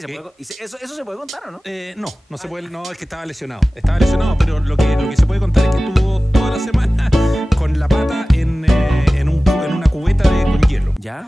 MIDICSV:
0, 0, Header, 1, 5, 480
1, 0, Start_track
1, 0, Tempo, 779626
1, 310, Time_signature, 4, 2, 24, 8
1, 6752, End_track
2, 0, Start_track
2, 0, Title_t, "Upright piano"
2, 0, Program_c, 0, 0
2, 2470, Note_on_c, 0, 61, 87
2, 2473, Note_on_c, 0, 66, 79
2, 2475, Note_on_c, 0, 69, 80
2, 2478, Note_on_c, 0, 73, 90
2, 2576, Note_off_c, 0, 61, 0
2, 2577, Note_off_c, 0, 66, 0
2, 2578, Note_off_c, 0, 69, 0
2, 2580, Note_off_c, 0, 73, 0
2, 2947, Note_on_c, 0, 61, 91
2, 2949, Note_on_c, 0, 66, 81
2, 2950, Note_on_c, 0, 69, 77
2, 2954, Note_on_c, 0, 73, 94
2, 3054, Note_off_c, 0, 61, 0
2, 3055, Note_off_c, 0, 66, 0
2, 3056, Note_off_c, 0, 69, 0
2, 3058, Note_off_c, 0, 73, 0
2, 3427, Note_on_c, 0, 61, 86
2, 3431, Note_on_c, 0, 66, 74
2, 3434, Note_on_c, 0, 69, 74
2, 3435, Note_on_c, 0, 73, 86
2, 3534, Note_off_c, 0, 61, 0
2, 3536, Note_off_c, 0, 66, 0
2, 3537, Note_off_c, 0, 69, 0
2, 3538, Note_off_c, 0, 73, 0
2, 3798, Note_on_c, 0, 69, 25
2, 3798, Note_on_c, 0, 73, 28
2, 3842, Note_off_c, 0, 69, 0
2, 3842, Note_off_c, 0, 73, 0
2, 3909, Note_on_c, 0, 61, 91
2, 3910, Note_on_c, 0, 66, 84
2, 3915, Note_on_c, 0, 69, 80
2, 3919, Note_on_c, 0, 73, 102
2, 4015, Note_off_c, 0, 61, 0
2, 4016, Note_off_c, 0, 66, 0
2, 4018, Note_off_c, 0, 69, 0
2, 4020, Note_off_c, 0, 73, 0
2, 4391, Note_on_c, 0, 61, 79
2, 4393, Note_on_c, 0, 64, 75
2, 4397, Note_on_c, 0, 69, 77
2, 4397, Note_on_c, 0, 73, 93
2, 4496, Note_off_c, 0, 61, 0
2, 4497, Note_off_c, 0, 64, 0
2, 4499, Note_off_c, 0, 69, 0
2, 4499, Note_off_c, 0, 73, 0
2, 4869, Note_on_c, 0, 61, 95
2, 4873, Note_on_c, 0, 64, 76
2, 4875, Note_on_c, 0, 69, 79
2, 4877, Note_on_c, 0, 73, 99
2, 4975, Note_off_c, 0, 61, 0
2, 4977, Note_off_c, 0, 64, 0
2, 4978, Note_off_c, 0, 69, 0
2, 4979, Note_off_c, 0, 73, 0
2, 5352, Note_on_c, 0, 62, 84
2, 5355, Note_on_c, 0, 66, 80
2, 5357, Note_on_c, 0, 71, 77
2, 5359, Note_on_c, 0, 74, 92
2, 5456, Note_off_c, 0, 62, 0
2, 5458, Note_off_c, 0, 66, 0
2, 5459, Note_off_c, 0, 71, 0
2, 5460, Note_off_c, 0, 74, 0
2, 5720, Note_on_c, 0, 71, 25
2, 5720, Note_on_c, 0, 74, 28
2, 5763, Note_off_c, 0, 71, 0
2, 5763, Note_off_c, 0, 74, 0
2, 5829, Note_on_c, 0, 62, 88
2, 5831, Note_on_c, 0, 66, 85
2, 5833, Note_on_c, 0, 71, 80
2, 5835, Note_on_c, 0, 74, 107
2, 5935, Note_off_c, 0, 62, 0
2, 5936, Note_off_c, 0, 66, 0
2, 5937, Note_off_c, 0, 71, 0
2, 5937, Note_off_c, 0, 74, 0
2, 6308, Note_on_c, 0, 61, 88
2, 6311, Note_on_c, 0, 66, 77
2, 6313, Note_on_c, 0, 69, 79
2, 6315, Note_on_c, 0, 73, 99
2, 6414, Note_off_c, 0, 61, 0
2, 6416, Note_off_c, 0, 66, 0
2, 6416, Note_off_c, 0, 69, 0
2, 6418, Note_off_c, 0, 73, 0
2, 6752, End_track
3, 0, Start_track
3, 0, Title_t, "Clean electric guitar"
3, 0, Program_c, 1, 27
3, 2464, Note_on_c, 1, 57, 74
3, 2472, Note_on_c, 1, 61, 78
3, 2474, Note_on_c, 1, 66, 82
3, 2478, Note_on_c, 1, 69, 86
3, 2540, Note_off_c, 1, 57, 0
3, 2544, Note_off_c, 1, 61, 0
3, 2545, Note_off_c, 1, 66, 0
3, 2548, Note_off_c, 1, 69, 0
3, 2596, Note_on_c, 1, 69, 63
3, 2600, Note_on_c, 1, 66, 53
3, 2603, Note_on_c, 1, 61, 52
3, 2606, Note_on_c, 1, 57, 47
3, 2648, Note_off_c, 1, 69, 0
3, 2651, Note_off_c, 1, 66, 0
3, 2652, Note_off_c, 1, 61, 0
3, 2654, Note_off_c, 1, 57, 0
3, 2956, Note_on_c, 1, 57, 78
3, 2961, Note_on_c, 1, 61, 88
3, 2962, Note_on_c, 1, 66, 88
3, 2966, Note_on_c, 1, 69, 88
3, 3027, Note_off_c, 1, 57, 0
3, 3029, Note_off_c, 1, 61, 0
3, 3030, Note_off_c, 1, 66, 0
3, 3032, Note_off_c, 1, 69, 0
3, 3073, Note_on_c, 1, 69, 64
3, 3082, Note_on_c, 1, 66, 57
3, 3084, Note_on_c, 1, 61, 51
3, 3086, Note_on_c, 1, 57, 57
3, 3127, Note_off_c, 1, 69, 0
3, 3132, Note_off_c, 1, 66, 0
3, 3133, Note_off_c, 1, 61, 0
3, 3134, Note_off_c, 1, 57, 0
3, 3427, Note_on_c, 1, 57, 67
3, 3432, Note_on_c, 1, 61, 76
3, 3434, Note_on_c, 1, 66, 81
3, 3438, Note_on_c, 1, 69, 85
3, 3502, Note_off_c, 1, 57, 0
3, 3505, Note_off_c, 1, 61, 0
3, 3506, Note_off_c, 1, 66, 0
3, 3507, Note_off_c, 1, 69, 0
3, 3555, Note_on_c, 1, 69, 67
3, 3559, Note_on_c, 1, 66, 64
3, 3564, Note_on_c, 1, 57, 52
3, 3565, Note_on_c, 1, 61, 59
3, 3608, Note_off_c, 1, 69, 0
3, 3610, Note_off_c, 1, 66, 0
3, 3612, Note_off_c, 1, 57, 0
3, 3613, Note_off_c, 1, 61, 0
3, 3905, Note_on_c, 1, 57, 73
3, 3910, Note_on_c, 1, 61, 86
3, 3915, Note_on_c, 1, 66, 84
3, 3917, Note_on_c, 1, 69, 81
3, 3981, Note_off_c, 1, 57, 0
3, 3983, Note_off_c, 1, 61, 0
3, 3986, Note_off_c, 1, 66, 0
3, 3987, Note_off_c, 1, 69, 0
3, 4028, Note_on_c, 1, 69, 67
3, 4032, Note_on_c, 1, 66, 57
3, 4035, Note_on_c, 1, 61, 47
3, 4038, Note_on_c, 1, 57, 53
3, 4084, Note_off_c, 1, 69, 0
3, 4086, Note_off_c, 1, 66, 0
3, 4088, Note_off_c, 1, 61, 0
3, 4089, Note_off_c, 1, 57, 0
3, 4386, Note_on_c, 1, 57, 75
3, 4391, Note_on_c, 1, 61, 77
3, 4392, Note_on_c, 1, 64, 77
3, 4396, Note_on_c, 1, 69, 93
3, 4461, Note_off_c, 1, 57, 0
3, 4464, Note_off_c, 1, 61, 0
3, 4465, Note_off_c, 1, 64, 0
3, 4467, Note_off_c, 1, 69, 0
3, 4515, Note_on_c, 1, 69, 52
3, 4520, Note_on_c, 1, 61, 49
3, 4521, Note_on_c, 1, 64, 55
3, 4523, Note_on_c, 1, 57, 44
3, 4568, Note_off_c, 1, 69, 0
3, 4570, Note_off_c, 1, 61, 0
3, 4571, Note_off_c, 1, 64, 0
3, 4572, Note_off_c, 1, 57, 0
3, 4867, Note_on_c, 1, 57, 78
3, 4872, Note_on_c, 1, 61, 85
3, 4876, Note_on_c, 1, 64, 83
3, 4877, Note_on_c, 1, 69, 88
3, 4942, Note_off_c, 1, 57, 0
3, 4945, Note_off_c, 1, 61, 0
3, 4946, Note_off_c, 1, 64, 0
3, 4947, Note_off_c, 1, 69, 0
3, 4994, Note_on_c, 1, 69, 61
3, 4999, Note_on_c, 1, 64, 62
3, 5001, Note_on_c, 1, 61, 53
3, 5005, Note_on_c, 1, 57, 47
3, 5047, Note_off_c, 1, 69, 0
3, 5050, Note_off_c, 1, 64, 0
3, 5051, Note_off_c, 1, 61, 0
3, 5053, Note_off_c, 1, 57, 0
3, 5347, Note_on_c, 1, 54, 83
3, 5352, Note_on_c, 1, 59, 89
3, 5356, Note_on_c, 1, 62, 78
3, 5358, Note_on_c, 1, 66, 91
3, 5422, Note_off_c, 1, 54, 0
3, 5424, Note_off_c, 1, 59, 0
3, 5426, Note_off_c, 1, 62, 0
3, 5427, Note_off_c, 1, 66, 0
3, 5474, Note_on_c, 1, 66, 64
3, 5476, Note_on_c, 1, 62, 59
3, 5480, Note_on_c, 1, 59, 60
3, 5484, Note_on_c, 1, 54, 55
3, 5527, Note_off_c, 1, 66, 0
3, 5528, Note_off_c, 1, 62, 0
3, 5530, Note_off_c, 1, 59, 0
3, 5532, Note_off_c, 1, 54, 0
3, 5826, Note_on_c, 1, 54, 72
3, 5831, Note_on_c, 1, 59, 84
3, 5834, Note_on_c, 1, 62, 84
3, 5837, Note_on_c, 1, 66, 75
3, 5901, Note_off_c, 1, 54, 0
3, 5904, Note_off_c, 1, 59, 0
3, 5905, Note_off_c, 1, 62, 0
3, 5907, Note_off_c, 1, 66, 0
3, 5952, Note_on_c, 1, 66, 53
3, 5954, Note_on_c, 1, 62, 49
3, 5961, Note_on_c, 1, 59, 44
3, 5962, Note_on_c, 1, 54, 48
3, 6006, Note_off_c, 1, 66, 0
3, 6007, Note_off_c, 1, 62, 0
3, 6011, Note_off_c, 1, 54, 0
3, 6011, Note_off_c, 1, 59, 0
3, 6309, Note_on_c, 1, 54, 72
3, 6314, Note_on_c, 1, 57, 84
3, 6314, Note_on_c, 1, 61, 82
3, 6317, Note_on_c, 1, 66, 81
3, 6382, Note_off_c, 1, 54, 0
3, 6385, Note_off_c, 1, 57, 0
3, 6385, Note_off_c, 1, 61, 0
3, 6387, Note_off_c, 1, 66, 0
3, 6435, Note_on_c, 1, 66, 64
3, 6442, Note_on_c, 1, 57, 59
3, 6442, Note_on_c, 1, 61, 65
3, 6446, Note_on_c, 1, 54, 53
3, 6488, Note_off_c, 1, 66, 0
3, 6491, Note_off_c, 1, 57, 0
3, 6491, Note_off_c, 1, 61, 0
3, 6493, Note_off_c, 1, 54, 0
3, 6752, End_track
4, 0, Start_track
4, 0, Title_t, "Fingered electric bass"
4, 0, Program_c, 2, 33
4, 2364, Note_on_c, 2, 30, 86
4, 2463, Note_off_c, 2, 30, 0
4, 2475, Note_on_c, 2, 28, 78
4, 2689, Note_off_c, 2, 28, 0
4, 2715, Note_on_c, 2, 30, 77
4, 2929, Note_off_c, 2, 30, 0
4, 2955, Note_on_c, 2, 33, 87
4, 3065, Note_off_c, 2, 33, 0
4, 3199, Note_on_c, 2, 32, 97
4, 3411, Note_off_c, 2, 32, 0
4, 3431, Note_on_c, 2, 33, 87
4, 3542, Note_off_c, 2, 33, 0
4, 3672, Note_on_c, 2, 32, 92
4, 4011, Note_off_c, 2, 32, 0
4, 4153, Note_on_c, 2, 33, 99
4, 4368, Note_off_c, 2, 33, 0
4, 4392, Note_on_c, 2, 33, 90
4, 4503, Note_off_c, 2, 33, 0
4, 4633, Note_on_c, 2, 37, 70
4, 4971, Note_off_c, 2, 37, 0
4, 5116, Note_on_c, 2, 35, 92
4, 5225, Note_off_c, 2, 35, 0
4, 5348, Note_on_c, 2, 33, 82
4, 5461, Note_off_c, 2, 33, 0
4, 5481, Note_on_c, 2, 35, 87
4, 5582, Note_off_c, 2, 35, 0
4, 5589, Note_on_c, 2, 37, 85
4, 5805, Note_off_c, 2, 37, 0
4, 6199, Note_on_c, 2, 30, 91
4, 6300, Note_off_c, 2, 30, 0
4, 6311, Note_on_c, 2, 28, 80
4, 6526, Note_off_c, 2, 28, 0
4, 6552, Note_on_c, 2, 30, 87
4, 6752, Note_off_c, 2, 30, 0
4, 6752, End_track
5, 0, Start_track
5, 0, Title_t, "Drums"
5, 313, Note_on_c, 9, 42, 53
5, 374, Note_off_c, 9, 42, 0
5, 792, Note_on_c, 9, 42, 61
5, 854, Note_off_c, 9, 42, 0
5, 1271, Note_on_c, 9, 42, 55
5, 1333, Note_off_c, 9, 42, 0
5, 1752, Note_on_c, 9, 42, 55
5, 1814, Note_off_c, 9, 42, 0
5, 2232, Note_on_c, 9, 36, 94
5, 2293, Note_off_c, 9, 36, 0
5, 2472, Note_on_c, 9, 36, 89
5, 2474, Note_on_c, 9, 42, 77
5, 2534, Note_off_c, 9, 36, 0
5, 2535, Note_off_c, 9, 42, 0
5, 2712, Note_on_c, 9, 36, 117
5, 2712, Note_on_c, 9, 37, 114
5, 2773, Note_off_c, 9, 36, 0
5, 2774, Note_off_c, 9, 37, 0
5, 2951, Note_on_c, 9, 36, 77
5, 2955, Note_on_c, 9, 42, 58
5, 3013, Note_off_c, 9, 36, 0
5, 3017, Note_off_c, 9, 42, 0
5, 3193, Note_on_c, 9, 36, 112
5, 3255, Note_off_c, 9, 36, 0
5, 3427, Note_on_c, 9, 36, 87
5, 3437, Note_on_c, 9, 37, 60
5, 3437, Note_on_c, 9, 42, 66
5, 3488, Note_off_c, 9, 36, 0
5, 3498, Note_off_c, 9, 37, 0
5, 3498, Note_off_c, 9, 42, 0
5, 3669, Note_on_c, 9, 36, 108
5, 3675, Note_on_c, 9, 37, 114
5, 3730, Note_off_c, 9, 36, 0
5, 3736, Note_off_c, 9, 37, 0
5, 3910, Note_on_c, 9, 36, 82
5, 3916, Note_on_c, 9, 42, 62
5, 3971, Note_off_c, 9, 36, 0
5, 3977, Note_off_c, 9, 42, 0
5, 4150, Note_on_c, 9, 36, 83
5, 4212, Note_off_c, 9, 36, 0
5, 4389, Note_on_c, 9, 42, 78
5, 4390, Note_on_c, 9, 36, 91
5, 4450, Note_off_c, 9, 42, 0
5, 4451, Note_off_c, 9, 36, 0
5, 4629, Note_on_c, 9, 37, 123
5, 4630, Note_on_c, 9, 36, 112
5, 4690, Note_off_c, 9, 37, 0
5, 4691, Note_off_c, 9, 36, 0
5, 4869, Note_on_c, 9, 36, 86
5, 4870, Note_on_c, 9, 42, 56
5, 4930, Note_off_c, 9, 36, 0
5, 4932, Note_off_c, 9, 42, 0
5, 5111, Note_on_c, 9, 36, 115
5, 5172, Note_off_c, 9, 36, 0
5, 5344, Note_on_c, 9, 36, 87
5, 5351, Note_on_c, 9, 37, 60
5, 5351, Note_on_c, 9, 42, 65
5, 5405, Note_off_c, 9, 36, 0
5, 5413, Note_off_c, 9, 37, 0
5, 5413, Note_off_c, 9, 42, 0
5, 5586, Note_on_c, 9, 36, 111
5, 5589, Note_on_c, 9, 37, 112
5, 5647, Note_off_c, 9, 36, 0
5, 5651, Note_off_c, 9, 37, 0
5, 5826, Note_on_c, 9, 36, 84
5, 5830, Note_on_c, 9, 42, 64
5, 5888, Note_off_c, 9, 36, 0
5, 5892, Note_off_c, 9, 42, 0
5, 6068, Note_on_c, 9, 36, 89
5, 6129, Note_off_c, 9, 36, 0
5, 6305, Note_on_c, 9, 42, 76
5, 6307, Note_on_c, 9, 36, 91
5, 6367, Note_off_c, 9, 42, 0
5, 6369, Note_off_c, 9, 36, 0
5, 6544, Note_on_c, 9, 37, 120
5, 6548, Note_on_c, 9, 36, 110
5, 6605, Note_off_c, 9, 37, 0
5, 6609, Note_off_c, 9, 36, 0
5, 6752, End_track
0, 0, End_of_file